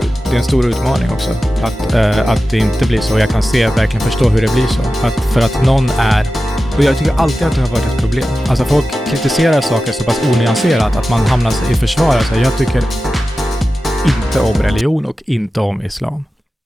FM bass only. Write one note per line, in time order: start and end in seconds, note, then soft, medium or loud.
0.25 0.56 C2 medium
0.72 1.03 C2 medium
1.09 1.38 A1 medium
1.43 1.73 A1 medium
1.79 1.87 A1 medium
2.13 2.44 A1 medium
2.60 2.90 A1 medium
2.97 3.25 A1 medium
3.30 3.61 G1 loud
3.67 3.74 G1 medium
4.00 4.31 G1 medium
4.47 4.78 G1 medium
4.84 5.13 G1 medium
5.18 5.48 G1 loud
5.54 5.62 G1 medium
5.88 6.19 G1 loud
6.35 6.65 G1 medium
6.72 7.00 C2 medium
7.05 7.36 C2 medium
7.42 7.49 C2 medium
7.75 8.06 C2 loud
8.22 8.53 C2 medium
8.59 8.88 A1 medium
10.80 11.11 G1 medium
11.17 11.24 G1 medium
11.50 11.81 G1 medium
11.97 12.28 G1 medium
12.34 12.63 G1 medium
12.68 12.98 G1 loud
13.04 13.12 G1 medium
13.38 13.69 G1 medium
13.85 14.15 G1 medium
14.22 14.50 C2 medium
14.55 14.81 C2 loud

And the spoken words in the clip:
det är en stor utmaning också, att, eh, att det inte blir så. Jag kan se, verkligen förstå hur det blir så. Att för att någon är, och jag tycker alltid att det har varit ett problem. Alltså folk kritiserar saker så pass onyanserat att man hamnar i försvar. Så jag tycker inte om religion och inte om islam.